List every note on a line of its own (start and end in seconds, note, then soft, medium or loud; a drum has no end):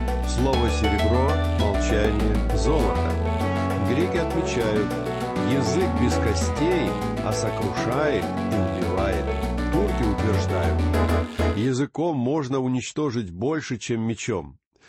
0.00 0.48 B1 loud
0.00 0.18 A3 medium
0.00 0.18 A4 medium
0.00 0.18 A5 medium
0.08 cowbell loud
0.08 high conga soft
0.08 low agogo loud
0.08 long guiro medium
0.08 maracas medium
0.23 0.48 D4 medium
0.23 0.48 D5 medium
0.23 0.48 D6 medium
0.23 high conga soft
0.23 maracas medium
0.38 cowbell medium
0.38 high conga loud
0.38 low agogo medium
0.38 short guiro medium
0.38 maracas medium
0.53 0.95 D2 medium
0.53 0.65 A3 medium
0.53 0.66 A4 medium
0.53 0.81 G#5 loud
0.53 0.66 A5 medium
0.53 cowbell medium
0.53 high conga soft
0.53 low conga medium
0.53 low agogo loud
0.53 short guiro medium
0.53 maracas soft
0.68 0.81 D4 medium
0.68 0.81 D5 medium
0.68 0.81 D6 medium
0.68 cowbell loud
0.68 high conga soft
0.68 long guiro medium
0.68 maracas medium
0.83 1.08 A3 medium
0.83 1.08 A4 medium
0.83 0.98 F#5 medium
0.83 1.08 A5 medium
0.83 high conga soft
0.83 low agogo medium
0.83 maracas medium
0.98 1.68 E2 medium
0.98 1.27 E5 loud
0.98 cowbell medium
0.98 high conga medium
0.98 low timbale medium
0.98 low agogo loud
0.98 short guiro medium
0.98 maracas medium
1.14 1.26 D4 medium
1.14 1.26 D5 medium
1.14 1.26 D6 medium
1.14 high conga medium
1.14 short guiro medium
1.14 maracas soft
1.28 1.53 D3 medium
1.28 1.54 D4 medium
1.28 1.54 D5 medium
1.28 1.57 D5 medium
1.28 cowbell loud
1.28 high conga soft
1.28 low agogo loud
1.28 long guiro medium
1.28 maracas medium
1.44 high conga soft
1.44 low agogo medium
1.44 maracas medium
1.59 1.71 B3 medium
1.59 1.72 B4 medium
1.59 1.69 E5 medium
1.59 1.72 B5 medium
1.59 cowbell medium
1.59 high conga loud
1.59 short guiro medium
1.59 maracas medium
1.74 2.02 B1 loud
1.74 1.99 D3 loud
1.74 1.99 D4 medium
1.74 1.99 D5 loud
1.74 cowbell medium
1.74 high conga soft
1.74 low agogo medium
1.74 short guiro medium
1.74 maracas soft
1.89 cowbell loud
1.89 high conga soft
1.89 low agogo loud
1.89 long guiro medium
1.89 maracas medium
2.04 2.18 B1 medium
2.04 2.29 G#3 medium
2.04 2.29 G#4 medium
2.04 2.29 G#5 medium
2.04 high bongo medium
2.04 high timbale medium
2.19 2.89 A1 loud
2.19 cowbell medium
2.19 low bongo medium
2.19 high conga medium
2.19 low timbale medium
2.19 low agogo medium
2.19 short guiro medium
2.19 maracas medium
2.35 2.47 C#4 medium
2.35 2.47 C#5 medium
2.35 2.47 C#6 medium
2.35 cowbell medium
2.35 low bongo loud
2.35 high conga medium
2.35 low timbale medium
2.35 short guiro medium
2.35 maracas soft
2.50 2.78 A2 medium
2.50 2.78 A3 loud
2.50 cowbell loud
2.50 low agogo loud
2.50 long guiro medium
2.50 maracas medium
2.64 2.90 A3 medium
2.64 2.90 A4 medium
2.64 2.90 C#5 medium
2.64 high conga soft
2.79 3.08 B2 medium
2.79 3.08 B3 loud
2.79 cowbell medium
2.79 high conga loud
2.79 low agogo medium
2.79 short guiro medium
2.79 maracas medium
2.94 3.37 E2 loud
2.94 3.20 E3 loud
2.94 3.20 E4 loud
2.94 3.20 E5 medium
2.94 cowbell medium
2.94 high conga soft
2.94 low conga medium
2.94 low agogo loud
2.94 short guiro medium
2.94 maracas soft
3.09 3.41 A2 medium
3.09 3.40 A3 loud
3.09 cowbell loud
3.09 high conga soft
3.09 low conga medium
3.09 long guiro medium
3.09 maracas medium
3.25 3.50 A3 medium
3.25 3.50 A4 medium
3.25 3.50 C#5 medium
3.25 high conga soft
3.25 low agogo medium
3.40 4.10 F#2 loud
3.40 3.69 C#3 medium
3.40 3.68 C#4 loud
3.40 cowbell medium
3.40 high conga medium
3.40 low timbale medium
3.40 low agogo loud
3.40 short guiro medium
3.40 maracas medium
3.55 3.68 E3 medium
3.55 3.68 E4 medium
3.55 3.68 E5 medium
3.55 high conga medium
3.55 short guiro medium
3.55 maracas soft
3.70 3.99 C#3 medium
3.70 3.95 E3 medium
3.70 3.98 C#4 loud
3.70 3.95 E4 medium
3.70 3.96 E5 medium
3.70 cowbell loud
3.70 high conga soft
3.70 low agogo loud
3.70 long guiro medium
3.70 maracas medium
3.85 high conga soft
3.85 low agogo medium
3.85 maracas medium
4.00 4.16 B2 medium
4.00 4.13 A3 medium
4.00 4.15 B3 loud
4.00 4.13 A4 medium
4.00 4.13 C#5 medium
4.00 cowbell medium
4.00 high conga loud
4.00 short guiro medium
4.00 maracas medium
4.15 4.57 C#2 medium
4.15 4.31 A2 medium
4.15 4.40 E3 medium
4.15 4.30 A3 loud
4.15 4.40 E4 loud
4.15 4.40 E5 medium
4.15 cowbell medium
4.15 high conga soft
4.15 low agogo medium
4.15 short guiro medium
4.15 maracas soft
4.30 4.73 F#2 medium
4.30 4.72 F#3 loud
4.30 cowbell loud
4.30 high conga soft
4.30 low agogo loud
4.30 long guiro medium
4.30 maracas medium
4.45 4.70 A3 medium
4.45 4.70 A4 medium
4.45 4.70 C#5 medium
4.45 high conga soft
4.60 5.30 B1 medium
4.60 cowbell medium
4.60 high conga medium
4.60 low timbale medium
4.60 low agogo medium
4.60 short guiro medium
4.60 maracas medium
4.75 5.00 D3 medium
4.75 5.00 D4 loud
4.75 5.01 D5 loud
4.75 cowbell medium
4.75 high conga medium
4.75 short guiro medium
4.75 maracas soft
4.90 5.19 A2 medium
4.90 5.19 A3 loud
4.90 cowbell loud
4.90 high conga soft
4.90 low agogo medium
4.90 long guiro medium
4.90 maracas medium
5.06 5.31 F#3 medium
5.06 5.31 F#4 medium
5.06 5.31 A4 medium
5.06 high conga soft
5.06 maracas medium
5.20 5.49 B2 medium
5.20 5.48 B3 loud
5.20 cowbell medium
5.20 high conga loud
5.20 low agogo medium
5.20 short guiro medium
5.20 maracas medium
5.35 5.78 F#2 loud
5.35 5.60 D3 loud
5.35 5.61 D4 loud
5.35 5.61 D5 loud
5.35 cowbell medium
5.35 high conga soft
5.35 low conga medium
5.35 low agogo loud
5.35 short guiro medium
5.35 maracas soft
5.50 5.79 A2 medium
5.50 5.78 A3 loud
5.50 cowbell loud
5.50 high conga soft
5.50 long guiro medium
5.50 maracas medium
5.65 5.91 F#3 medium
5.65 5.91 F#4 medium
5.65 5.91 A4 medium
5.65 high conga soft
5.65 low agogo medium
5.65 maracas medium
5.80 6.51 E2 medium
5.80 6.11 C#3 medium
5.80 6.09 C#4 loud
5.80 cowbell medium
5.80 high conga medium
5.80 low agogo loud
5.80 short guiro medium
5.80 maracas medium
5.96 6.08 D3 medium
5.96 6.08 D4 medium
5.96 6.09 D5 medium
5.96 high conga medium
5.96 short guiro medium
5.96 maracas soft
6.10 6.40 C#3 medium
6.10 6.36 E3 medium
6.10 6.39 C#4 loud
6.10 6.36 E4 medium
6.10 6.36 E5 medium
6.10 cowbell loud
6.10 high conga soft
6.10 low agogo loud
6.10 long guiro medium
6.10 maracas medium
6.26 high conga soft
6.26 low agogo medium
6.26 maracas medium
6.41 6.57 B2 medium
6.41 6.54 G#3 medium
6.41 6.56 B3 loud
6.41 6.54 G#4 medium
6.41 6.54 B4 medium
6.41 cowbell medium
6.41 high conga loud
6.41 short guiro medium
6.41 maracas medium
6.56 6.98 B1 loud
6.56 6.72 A2 medium
6.56 6.81 D3 medium
6.56 6.71 A3 loud
6.56 6.81 D4 medium
6.56 6.81 D5 medium
6.56 cowbell medium
6.56 high conga soft
6.56 low agogo medium
6.56 short guiro medium
6.56 maracas soft
6.71 7.14 G#2 medium
6.71 7.14 G#3 medium
6.71 cowbell loud
6.71 high conga soft
6.71 low agogo loud
6.71 long guiro medium
6.71 maracas medium
6.86 7.11 G#3 medium
6.86 7.12 G#4 medium
6.86 7.12 B4 medium
6.86 high conga soft
6.86 maracas medium
7.01 7.71 A1 medium
7.01 cowbell medium
7.01 high conga medium
7.01 low agogo medium
7.01 short guiro medium
7.01 maracas medium
7.16 7.41 E3 medium
7.16 7.42 E4 medium
7.16 7.42 E5 medium
7.16 cowbell medium
7.16 high conga medium
7.16 short guiro medium
7.16 maracas soft
7.31 7.60 A2 medium
7.31 7.59 A3 loud
7.31 cowbell loud
7.31 high conga soft
7.31 low agogo loud
7.31 long guiro medium
7.31 maracas medium
7.47 7.71 A3 medium
7.47 7.72 A4 medium
7.47 7.72 C#5 medium
7.47 high conga soft
7.47 maracas medium
7.61 7.92 B2 medium
7.61 7.92 B3 loud
7.61 cowbell medium
7.61 high conga loud
7.61 low agogo medium
7.61 short guiro medium
7.61 maracas medium
7.76 8.19 C#2 medium
7.76 8.01 E3 medium
7.76 8.02 E4 medium
7.76 8.02 E5 loud
7.76 cowbell medium
7.76 high conga soft
7.76 low conga medium
7.76 low agogo loud
7.76 short guiro medium
7.76 maracas soft
7.91 8.20 A2 medium
7.91 8.20 A3 loud
7.91 cowbell loud
7.91 high conga soft
7.91 long guiro medium
7.91 maracas medium
8.07 8.32 A3 medium
8.07 8.32 A4 medium
8.07 8.32 C#5 medium
8.07 high conga soft
8.07 low agogo medium
8.21 8.92 F#2 medium
8.21 8.52 C#3 medium
8.21 8.51 C#4 loud
8.21 cowbell medium
8.21 high conga medium
8.21 low timbale medium
8.21 low agogo loud
8.21 short guiro medium
8.21 maracas medium
8.37 8.49 E3 medium
8.37 8.50 E4 medium
8.37 8.50 E5 medium
8.37 high conga medium
8.37 short guiro medium
8.37 maracas soft
8.51 8.81 C#3 medium
8.51 8.77 E3 medium
8.51 8.80 C#4 loud
8.51 8.77 E4 medium
8.51 8.77 E5 medium
8.51 cowbell loud
8.51 high conga soft
8.51 low agogo loud
8.51 long guiro medium
8.51 maracas medium
8.67 high conga soft
8.67 low agogo medium
8.82 8.98 B2 medium
8.82 8.95 A3 medium
8.82 8.97 B3 loud
8.82 8.95 A4 medium
8.82 8.95 C#5 medium
8.82 cowbell medium
8.82 high conga loud
8.82 short guiro medium
8.82 maracas medium
8.97 9.39 C#2 medium
8.97 9.22 E3 medium
8.97 9.22 E4 loud
8.97 9.22 E5 medium
8.97 cowbell medium
8.97 high conga soft
8.97 low agogo medium
8.97 short guiro medium
8.97 maracas soft
9.12 9.56 F#2 medium
9.12 9.55 F#3 medium
9.12 cowbell loud
9.12 high conga soft
9.12 low agogo loud
9.12 long guiro medium
9.12 maracas medium
9.27 9.52 A3 medium
9.27 9.52 A4 medium
9.27 9.53 C#5 medium
9.27 high conga soft
9.42 10.12 B1 loud
9.42 cowbell medium
9.42 high conga medium
9.42 low agogo medium
9.42 short guiro medium
9.42 maracas medium
9.57 9.82 D3 medium
9.57 9.82 D4 medium
9.57 9.83 D5 medium
9.57 cowbell medium
9.57 high conga medium
9.57 short guiro medium
9.57 maracas soft
9.73 10.02 A2 medium
9.73 10.01 A3 loud
9.73 cowbell loud
9.73 high conga soft
9.73 low agogo loud
9.73 long guiro medium
9.73 maracas medium
9.88 10.13 F#3 medium
9.88 10.13 F#4 medium
9.88 10.13 A4 medium
9.88 high conga soft
9.88 maracas medium
10.03 10.34 B2 medium
10.03 10.33 B3 loud
10.03 cowbell medium
10.03 high conga loud
10.03 low agogo medium
10.03 short guiro medium
10.03 maracas medium
10.18 10.60 F#2 loud
10.18 10.43 D3 medium
10.18 10.43 D4 loud
10.18 10.44 D5 medium
10.18 cowbell medium
10.18 high conga soft
10.18 low conga medium
10.18 low agogo loud
10.18 short guiro medium
10.18 maracas soft
10.33 10.41 A2 medium
10.33 10.40 A3 medium
10.33 cowbell loud
10.33 high conga soft
10.33 low conga medium
10.33 long guiro medium
10.33 maracas medium
10.48 10.77 A2 medium
10.48 10.73 F#3 medium
10.48 10.76 A3 medium
10.48 10.73 F#4 medium
10.48 10.74 A4 medium
10.48 high conga soft
10.48 low agogo medium
10.48 maracas medium
10.63 10.92 E2 loud
10.63 cowbell medium
10.63 high conga medium
10.63 low timbale medium
10.63 low agogo loud
10.63 short guiro medium
10.63 maracas medium
10.78 10.94 F#2 medium
10.78 10.91 D3 medium
10.78 10.94 F#3 medium
10.78 10.91 D4 medium
10.78 10.91 D5 medium
10.78 high conga medium
10.78 short guiro medium
10.78 maracas soft
10.93 11.05 E2 loud
10.93 11.01 D3 loud
10.93 11.01 E3 loud
10.93 11.01 G#3 loud
10.93 11.03 D4 loud
10.93 11.03 E4 loud
10.93 11.03 G#4 loud
10.93 cowbell loud
10.93 high conga loud
10.93 high timbale loud
10.93 long guiro loud
10.93 maracas loud
11.08 11.20 E2 loud
11.08 11.16 D3 loud
11.08 11.16 E3 loud
11.08 11.16 G#3 medium
11.08 11.18 D4 loud
11.08 11.18 E4 loud
11.08 11.18 G#4 loud
11.08 cowbell loud
11.08 high conga loud
11.08 high timbale loud
11.08 long guiro loud
11.08 maracas loud
11.38 11.50 E2 medium
11.38 11.47 D3 loud
11.38 11.47 E3 loud
11.38 11.47 G#3 loud
11.38 11.49 D4 medium
11.38 11.49 E4 loud
11.38 11.49 G#4 loud
11.38 cowbell medium
11.38 high conga loud
11.38 high timbale loud
11.38 long guiro loud
11.38 maracas loud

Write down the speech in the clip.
слово «серебро»— молчание, золото. Греки отмечают, язык без костей, а сокрушает и убивает. Турки утверждают, языком можно уничтожить больше, чем мечом.